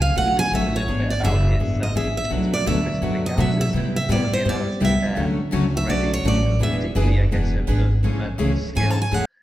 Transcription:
Already playing: C#2
0.02 F5
0.15 B1 D3 F#3 A3 C#4 F#4 F#5
0.39 G#5
0.51 A1 D3 F#3 A3 C#4 F#4 E5
0.76 C#5
0.87 G#1 E3 B3 D4 G#4
1.10 D5
1.23 F#1 E3 B3 D4 G#4 E5
1.59 G#1 E3 B3 D4 G#4
1.83 D#5
1.95 A1 E3 B3 D4 G#4 E5
2.17 E5
2.29 B1 B2 F#3 A3 D4 F#4 B4
2.54 D5
2.66 D2 B2 F#3 A3 D4 F#4 B4 E5
3.02 F#2 B2 F#3 A3 D4 F#4 B4
3.26 D#5
3.37 B2 F#3 A3 D4 F#4 B4 E5
3.61 E5
3.73 C3 G3 B3 E4 G4
3.96 E5
4.09 A2 C3 G3 B3 E4 G4 D5
4.32 C5, muted upright bass stroke
4.45 G2 C3 G3 B3 E4 G4
4.49 D5
4.81 C2 C3 G3 B3 E4 G4 E5
5.03 muted upright bass stroke
5.17 D2 D3 F#3 A3 C#4 F#4 A4
5.51 C#2 D3 F#3 A3 C#4 F#4 A4
5.77 E5
5.87 B1 D3 F#3 A3 C#4 F#4 A4 D5
6.14 C#5
6.24 A1 D3 F#3 A3 C#4 F#4 A4
6.28 D5
6.60 E1 E3 B3 D4 G#4 B4 E5
6.95 F#1 E3 B3 D4 G#4 B4
7.31 E1 E3 B3 D4 G#4 B4
7.68 G#1 E3 B3 D4 G#4 B4
8.03 A1 C#3 E3 G#3 A3 C#4 E4 G#4 A4
8.38 C#2 C#3 E3 G#3 A3 C#4 E4 G#4 A4
8.62 muted upright bass stroke
8.75 G#2 C#3 E3 G#3 A3 C#4 E4 G#4 A4 G#5
8.90 A5
9.02 G#5
9.11 E2 C#3 E3 G#3 A3 C#4 E4 G#4 A4 F#5

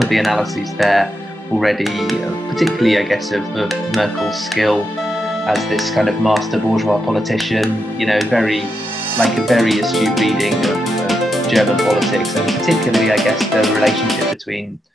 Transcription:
Already playing: E3 G3 C4 E4 G4
0.02 finger snap
0.25 finger snap
0.83 finger snap
1.85 F3 A3 D4 F4 A4, finger snap
1.98 A4
2.10 A4, finger snap
2.56 A4
2.67 A4, finger snap
2.79 C5
3.71 C5, finger snap
3.83 C5
3.94 finger snap
4.17 E5
4.52 finger snap
4.98 E5
5.55 A2 E3 A3 C4 E4, finger snap
5.79 finger snap
6.37 finger snap
7.40 G4, finger snap
7.63 finger snap
8.21 finger snap
8.33 reverse cymbal
9.24 F1 C3 F3 A3 C4 F4 A4 C5 F5, snare, closed hi-hat, riser
9.36 A4, closed hi-hat
9.48 F1 C4 F4 A4 C5 D5, open hi-hat
9.59 F3 A3 C4 F4, closed hi-hat
9.71 snare, closed hi-hat
9.82 F1 C4 F4 A4 C5 F5, closed hi-hat
9.94 F3 A3 C4 F4 A4, open hi-hat
10.05 F1 C4 F4 A4 C5 G5, closed hi-hat
10.17 F3 A3 C4 F4, snare, closed hi-hat
10.29 closed hi-hat
10.40 open hi-hat
10.51 F1 F3 A3 C4 F4 A4 C5 D5, closed hi-hat
10.63 A4, snare, closed hi-hat
10.75 F1 C4 F4 A4 C5 A5, closed hi-hat
10.86 F3 A3 C4 F4, open hi-hat
10.98 closed hi-hat
11.09 F1 F3 A3 C4 F4 A4 C5 F5, snare, closed hi-hat
11.21 C5, closed hi-hat
11.32 F1 C4 F4 A4 C5 D5, open hi-hat
11.43 F3 A3 C4 F4, closed hi-hat
11.56 snare, closed hi-hat
11.67 F1 C4 F4 A4 C5 F5, closed hi-hat
11.78 F3 A3 C4 F4 A4, open hi-hat
11.90 F1 C4 F4 A4 C5 G5, closed hi-hat
12.01 F3 A3 C4 F4, snare, closed hi-hat
12.13 closed hi-hat
12.25 open hi-hat
12.36 F1 F3 A3 C4 F4 A4 C5 D5, closed hi-hat
12.48 snare, closed hi-hat
12.60 F1 C4 F4 A4 C5 A5, closed hi-hat
12.71 F3 A3 C4 F4, open hi-hat
12.83 closed hi-hat
12.93 C2 E3 G3 C4 E4 G4 C5 E5, snare, closed hi-hat
13.06 closed hi-hat
13.17 C2 C4 E4 G4 C5 D5, snare, open hi-hat
13.28 E3 G3 C4 E4, closed hi-hat
13.41 snare, closed hi-hat
13.52 C2 C4 E4 G4 C5 E5, closed hi-hat
13.63 E3 G3 C4 E4, snare, open hi-hat
13.75 C2 C4 E4 G4 C5 G5, closed hi-hat
13.86 E3 G3 C4 E4, snare, closed hi-hat
13.98 closed hi-hat
14.10 snare, open hi-hat
14.20 C2 E3 G3 C4 E4 G4 C5 D5, closed hi-hat

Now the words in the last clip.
of the analyses there already, uh, particularly I guess of of Merkel's skill as this kind of master bourgeois politician. You know, very like a very astute reading of of German politics and particularly I guess the relationship between